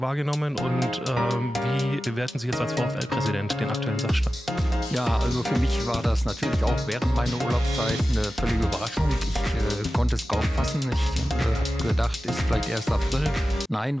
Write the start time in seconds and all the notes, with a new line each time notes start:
0.33 closed hi-hat
0.57 F3 D#4 G#4 C5 F5, closed hi-hat
0.82 D#4 G#4 C5 F5, closed hi-hat
1.06 closed hi-hat
1.16 G3 C#4 G4 A#4 A#5
1.31 closed hi-hat
1.55 G3 C#4 G4 A#4 F5, closed hi-hat
1.79 closed hi-hat
2.04 closed hi-hat
2.28 closed hi-hat
2.52 D#3 C#4 G#4 A#4 D#5, closed hi-hat
2.77 C#3 C#4 G#4 A#4 D#5, closed hi-hat
3.01 closed hi-hat
3.12 C#3 C#4 G#4 C5 A#5
3.26 closed hi-hat
3.50 C#3 C#4 G#4 C5 F5, closed hi-hat
3.75 closed hi-hat
3.99 closed hi-hat
4.09 kick, tambourine
4.23 closed hi-hat, tambourine
4.33 tambourine
4.48 F3 D#4 G#4 C5 F5, closed hi-hat
4.57 kick, snare, tambourine, high conga
4.72 D#4 G#4 C5 F5, closed hi-hat, tambourine
4.82 open hi-hat, tambourine
4.96 closed hi-hat, tambourine
5.06 G3 C#4 G4 A#4 A#5, kick, tambourine
5.21 snare, closed hi-hat, tambourine
5.31 tambourine, high conga
5.45 G3 C#4 G4 A#4 F5, closed hi-hat, tambourine
5.55 kick, snare, tambourine
5.70 snare, closed hi-hat, tambourine
5.80 tambourine
5.93 snare, closed hi-hat, tambourine, high conga
6.04 kick, tambourine
6.18 closed hi-hat, tambourine
6.28 tambourine
6.43 D#3 C#4 G#4 A#4 D#5, closed hi-hat, tambourine
6.53 kick, snare, tambourine, high conga
6.67 C#3 C#4 G#4 A#4 D#5, closed hi-hat, tambourine
6.78 tambourine
6.92 closed hi-hat, tambourine
7.02 C#3 C#4 G#4 C5 A#5, kick, tambourine, reverse cymbal
7.16 closed hi-hat, tambourine
7.26 snare, tambourine, high conga
7.40 C#3 C#4 G#4 C5 F5, closed hi-hat
7.50 kick, snare, tambourine
7.64 closed hi-hat, tambourine
7.75 tambourine
7.89 snare, closed hi-hat, tambourine, high conga
7.99 kick, crash, tambourine
8.13 closed hi-hat, tambourine
8.24 open hi-hat, tambourine
8.38 F1 F3 D#4 G#4 C5 F5, closed hi-hat
8.48 kick, snare, clap, tambourine, high conga
8.62 F2 D#4 G#4 C5 F5, closed hi-hat, tambourine
8.72 open hi-hat, tambourine
8.87 closed hi-hat
8.96 G1 G3 C#4 G4 A#4 A#5, kick, tambourine
9.11 snare, clap, closed hi-hat, tambourine
9.21 open hi-hat, tambourine, high conga
9.35 G1 G3 C#4 G4 A#4 F5, closed hi-hat, tambourine
9.45 kick, snare, clap, tambourine
9.59 snare, closed hi-hat, tambourine
9.70 open hi-hat, tambourine
9.84 snare, closed hi-hat, tambourine, high conga
9.94 kick, tambourine
10.09 closed hi-hat, tambourine
10.19 open hi-hat, tambourine
10.33 D#2 D#3 C#4 G#4 A#4 D#5, closed hi-hat
10.43 kick, snare, clap, tambourine, high conga
10.57 D#2 C#3 C#4 G#4 A#4 D#5, closed hi-hat, tambourine
10.68 open hi-hat, tambourine
10.82 closed hi-hat, tambourine
10.92 C#2 C#3 C#4 G#4 C5 A#5, kick, tambourine
11.06 closed hi-hat, tambourine
11.16 snare, open hi-hat, tambourine, high conga
11.30 C#2 C#3 C#4 G#4 C5 F5, closed hi-hat
11.40 kick, snare, clap, tambourine
11.55 closed hi-hat, tambourine
11.65 open hi-hat, tambourine
11.79 snare, closed hi-hat, tambourine, high conga
11.89 kick, tambourine
12.03 closed hi-hat, tambourine
12.14 open hi-hat, tambourine
12.28 F2 F3 D#4 G#4 C5 F5, closed hi-hat, tambourine
12.38 kick, snare, clap, tambourine, high conga
12.52 F1 D#4 G#4 C5 F5, closed hi-hat, tambourine
12.63 open hi-hat, tambourine
12.77 closed hi-hat, tambourine
12.87 G1 G3 C#4 G4 A#4 A#5, kick, tambourine
13.01 snare, clap, closed hi-hat, tambourine
13.12 open hi-hat, tambourine, high conga
13.26 G1 G3 C#4 G4 A#4 F5, closed hi-hat, tambourine
13.36 kick, snare, clap, tambourine
13.49 snare, closed hi-hat, tambourine
13.60 open hi-hat, tambourine